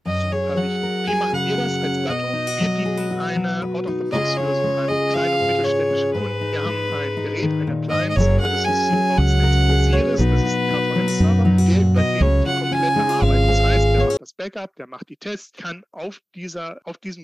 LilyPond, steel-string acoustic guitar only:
\new Staff \with { instrumentName = "Steel-string acoustic guitar" } { \time 4/4 \key fis \major \tempo 4 = 119 << { r8 gis'4 ais'8 gis'4 ais'8 cis'8 | r8 dis'16 fis'8. gis'16 b'16 fis'4 b'8 dis'8 | <gis cis' eis' gis'>8 eis'4 gis'8 eis'4 gis'8 cis'8 | r8 dis'4 dis'8 dis'2 |
<fis cis' gis' ais'>8 gis'8 cis'8 gis'8 cis'8 ais'8 gis'8 cis'8 | <fis dis' fis'>8 fis'8 dis'8 dis'16 fis'16 dis'8 dis'16 fis'4~ fis'16 | r8 eis'8 cis'8 dis'16 eis'16 cis'8 gis'8 eis'8 b16 cis'16 | } \\ { fis,4 fis4. cis4. | b,4 fis4. fis4. | cis4 gis4. gis,4. | gis,4 gis4. dis8 ais,8 gis,8 |
fis,4. fis4 cis4. | b,4. fis4 fis8 ais,8 b,8 | cis4. gis4 gis,4. | } >> }